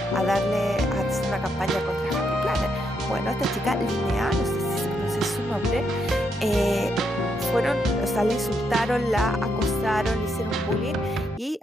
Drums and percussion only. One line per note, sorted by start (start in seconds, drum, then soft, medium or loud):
0.35 closed hi-hat medium
0.79 kick loud
0.79 closed hi-hat medium
1.23 closed hi-hat medium
1.45 closed hi-hat soft
1.68 snare medium
1.68 closed hi-hat medium
2.12 closed hi-hat medium
2.55 kick medium
2.55 closed hi-hat medium
3.00 closed hi-hat medium
3.43 snare medium
3.43 closed hi-hat medium
3.89 closed hi-hat medium
4.10 kick medium
4.32 kick loud
4.32 closed hi-hat medium
4.77 closed hi-hat medium
5.21 snare medium
5.21 closed hi-hat medium
5.64 kick medium
5.64 closed hi-hat medium
5.88 snare soft
6.08 kick medium
6.08 closed hi-hat medium
6.31 closed hi-hat medium
6.53 kick medium
6.53 closed hi-hat medium
6.96 snare loud
6.96 closed hi-hat medium
7.42 closed hi-hat medium
7.85 kick loud
7.85 closed hi-hat medium
8.30 closed hi-hat medium
8.52 closed hi-hat soft
8.74 snare medium
8.74 closed hi-hat medium
9.17 kick medium
9.17 closed hi-hat medium
9.62 kick medium
9.62 closed hi-hat medium
10.06 kick medium
10.06 closed hi-hat medium
10.51 snare medium
10.72 high tom medium
10.94 mid tom medium
11.16 floor tom medium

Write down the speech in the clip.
darle, a hacer una campaña contra Happy Planner. Bueno, esta chica, Linnea, no sé si se pronuncia su nombre, eh, fueron, o sea, le insultaron, la acosaron, le hicieron bullying y